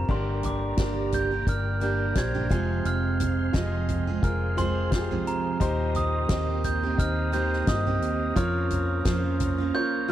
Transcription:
Already playing: G2 C4 F4 G4 A#4 A#5
0.08 G1 G2 D3 G3 A#3 D4 G4 A#4 D5 A#5 C6, kick, crash
0.43 D6, closed hi-hat, floor tom
0.77 G1 G2 D3 G3 A#3 D4 G4 A#4, kick, snare, closed hi-hat
1.12 G6, closed hi-hat, floor tom
1.31 G3 A#3 D4 G4
1.47 G1 D4 G4 A#4 F6, kick, closed hi-hat
1.80 G3 A#3 D4 G4 A#4 G6, closed hi-hat
2.15 A#1 D4 G4 C5 G#6, kick, snare, closed hi-hat
2.35 G2 D3 G3 A#3 D4 G4, floor tom
2.49 F1 F2 C3 F3 G#3 C4 F4 G#4 C5 F5 C6, kick, closed hi-hat
2.85 F1 F6, closed hi-hat
3.20 closed hi-hat, floor tom
3.53 F1 F2 C3 F3 G#3 C4 F4 G#4 D#5, kick, snare, closed hi-hat
3.89 closed hi-hat, floor tom
4.07 F3 G#3 C4 G#4
4.22 F1 F4 G#4 A#4 F6, kick, closed hi-hat
4.57 F3 G#3 C4 F4 G#4 C5 C6, closed hi-hat, floor tom
4.91 F4 G4 C5, kick, snare, closed hi-hat
4.98 G#4
5.11 F2 C3 F3 G#3 C4 G#4, floor tom
5.27 A#5, closed hi-hat
5.60 D#2 A#2 D#3 A#3 C4 D#4 G4 C5 D#5 A#5 C6, kick, closed hi-hat
5.95 D#6, closed hi-hat, floor tom
6.29 D#2 D#3 A#3 C4 D#4 G4 D#5, kick, snare, closed hi-hat
6.64 G6, closed hi-hat, floor tom
6.83 A#3 C4 G4
6.98 D#2 D#4 G4 C5 F6, kick, closed hi-hat
7.32 D#3 A#3 C4 D#4 G4 C5 G6, closed hi-hat
7.53 snare
7.67 G2 D#4 G4 D#5 D#6, kick, snare, closed hi-hat
7.87 D#3 A#3 C4 G4, floor tom
8.02 D#2, closed hi-hat
8.36 F2 F3 A#3 C#4 F4 A#4 C#5 F6, kick, closed hi-hat
8.70 closed hi-hat, floor tom
9.05 F2 F3 A#3 C#4 F4 A#4 C5, kick, snare, closed hi-hat
9.40 closed hi-hat, floor tom
9.58 A#3 C#4 F4
9.74 F4 A#4 C#5 G6

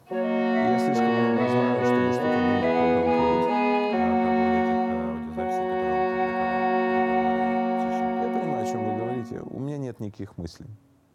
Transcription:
0.11 F#3 A#3 F#4 C#5
0.22 D#5
0.53 E5
0.65 F#5
0.94 A#2 A#3 F#4 F#5
1.17 C#5
1.36 B2 B3 F#4 E5
1.43 D#5
1.60 C#5
1.78 B3 F#4 B4
1.90 C#5
2.19 D#3 B3 F#4 D#5
2.62 E3 B3 G#4 E5
2.74 F#5
3.05 B3 G#4 G#5
3.17 A#5
3.48 G#3 B3 G#4 G#5
3.72 G#5
3.93 F#3 A#3 F#4 F#5
5.36 F#3 A#3 F#4 F#5

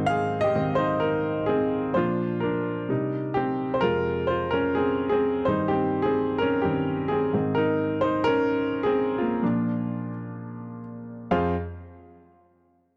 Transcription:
Already playing: G#2 D#3 C4 D#4 C5
0.06 G#4 F5
0.41 G4 D#5
0.55 G#2 D#3 C4
0.75 D#4 C5
1.00 D#4 A#4
1.46 C4 G#4
1.94 A#2 F3 D4 F4 C5
2.40 D4 A#4
2.89 C3 G3 D#4
3.34 C4 G4
3.74 C5
3.81 F2 C3 G#3 F4 A#4
4.27 F4 C5
4.51 C#4 A#4
4.75 C4 G#4
5.09 C4 G#4
5.45 G2 D#3 G3 D#4 C5
5.68 C4 G4
6.02 C4 G#4
6.38 C#4 A#4
6.62 G2 D#3 G3 C4 G4
7.08 C4 G#4
7.33 G#2 D#3 C4
7.55 D#4 A#4
8.01 D#4 C5
8.24 C#4 A#4
8.83 C4 G#4
9.18 A#3 F4
9.42 A#2 F3 D4
11.31 F2 F4 G#4 C5 F5

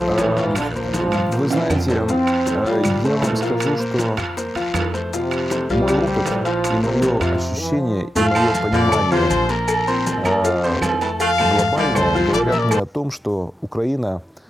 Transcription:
Already playing: C2 F3
0.00 A3 A4 C5, maracas
0.17 A#1 E3 A3 A4 C5, high bongo, low bongo, high timbale, low timbale, short guiro, maracas
0.37 F3 F4 F5, high timbale, short guiro, maracas
0.55 D3, high bongo, high conga, high timbale, long guiro, claves, maracas
0.75 F3 A#3 A#4 C5, high conga, maracas
0.94 high bongo, high conga, high timbale, low timbale, short guiro, maracas
1.12 A#2 F3 F4 F5, high bongo, high timbale, short guiro, claves, maracas
1.32 A#3 A#4 C5, high bongo, long guiro, maracas
1.51 F3 F4 F5, high bongo, high conga, high timbale, maracas
1.69 F2, high bongo, low bongo, high conga, high timbale, short guiro, claves, maracas
1.88 A3 A4 C5, high bongo, low timbale, short guiro, maracas
2.08 F3 C4 F4 F5, high bongo, high conga, long guiro, maracas
2.27 high conga, high timbale, claves, maracas
2.46 A3 A4 C5, high bongo, high conga, high timbale, low timbale, short guiro, maracas
2.64 A2 F3 G3 F4 F5, short guiro, maracas
2.84 high bongo, high conga, low conga, high timbale, long guiro, claves, maracas
3.03 A3 A4 C5, high conga, low conga, maracas
3.22 A#2 A3 A4 C5, high bongo, low bongo, high conga, high timbale, low timbale, short guiro, maracas
3.41 F3 A#3 F4 F5, high timbale, short guiro, maracas
3.60 high bongo, high conga, high timbale, long guiro, claves, maracas
3.80 A#3 A#4 C5, high conga, maracas
3.98 high bongo, high conga, high timbale, low timbale, short guiro, maracas
4.17 F2 F3 F4 F5, high bongo, high timbale, short guiro, claves, maracas
4.37 A#3 A#4 C5, high bongo, high conga, long guiro, maracas
4.55 E2 F3 F4 F5, high bongo, high conga, high timbale, maracas
4.74 F2, high bongo, low bongo, high conga, high timbale, low timbale, short guiro, claves, maracas
4.93 A3 A4 C5, high bongo, short guiro, maracas
5.12 C3 F3 F4 F5, high bongo, high conga, long guiro, maracas
5.31 high conga, high timbale, claves, maracas
5.50 A3 A4 C5, high bongo, high conga, high timbale, low timbale, short guiro, maracas
5.69 C2 F3 G3 F4 F5, short guiro, maracas
5.88 high bongo, high conga, low conga, high timbale, long guiro, claves, maracas
6.07 A3 A4 C5, high conga, low conga, maracas
6.26 A#1 A3 A4 C5, high bongo, low bongo, high conga, high timbale, low timbale, short guiro, maracas
6.44 F3 F4 F5, high timbale, short guiro, maracas
6.64 high bongo, high timbale, long guiro, claves, maracas
6.82 C3 A#3 A#4 C5, high conga, maracas
7.02 high bongo, high conga, high timbale, low timbale, short guiro, maracas
7.20 F2 C3 F3 F4 F5, high bongo, high timbale, short guiro, claves, maracas
7.59 E3
7.78 F3
8.15 F2 F3 A3 F4 F5, cowbell, high conga, low agogo, long guiro, maracas
8.35 F3 A3 A4 A5, high conga, low agogo, claves, maracas
8.54 cowbell, high conga, short guiro, maracas
8.72 F2 D3 F3 F4 D5 F5 D6, high conga, low agogo, short guiro, maracas
8.92 A3 A4 A5, cowbell, high conga, low conga, low agogo, long guiro, claves, maracas
9.11 C3 F3 F4 C5 F5 C6, high conga, low conga, maracas
9.29 A#1, cowbell, high conga, low agogo, short guiro, maracas
9.49 A#3 A#4 A#5, cowbell, low agogo, short guiro, maracas
9.68 cowbell, high conga, low agogo, long guiro, claves, maracas
9.87 A#2 C4 C5 C6, high conga, maracas
10.06 cowbell, high conga, low agogo, short guiro, maracas
10.24 F2 A#3 A#4 A#5, cowbell, high conga, low agogo, short guiro, claves, maracas
10.44 F4 F5 F6, cowbell, high conga, long guiro, maracas
10.64 D3 C4 C5 C6, high conga, maracas
10.81 F2, cowbell, high conga, low timbale, low agogo, short guiro, claves, maracas
11.01 E3 A3 A4 A5, cowbell, low agogo, short guiro, maracas
11.20 F3 A3 F4 F5, cowbell, high conga, low agogo, long guiro, maracas
11.38 F3 A3 A4 A5, high conga, low agogo, claves, maracas
11.58 cowbell, high conga, short guiro, maracas
11.76 C2 D3 F3 F4 D5 F5 D6, high conga, low agogo, short guiro, maracas
11.95 A3 A4 C5 A5 C6, cowbell, high conga, low conga, low agogo, long guiro, claves, maracas
12.15 C3 F3 F4 F5, high conga, maracas
12.32 A#1 D5 D6, cowbell, high conga, low agogo, short guiro, maracas
12.46 E5 E6
12.52 A#3 A#4 A#5, cowbell, high conga, low agogo, short guiro, maracas
12.58 D5 D6
12.71 C5 C6, cowbell, high conga, low agogo, long guiro, claves, maracas

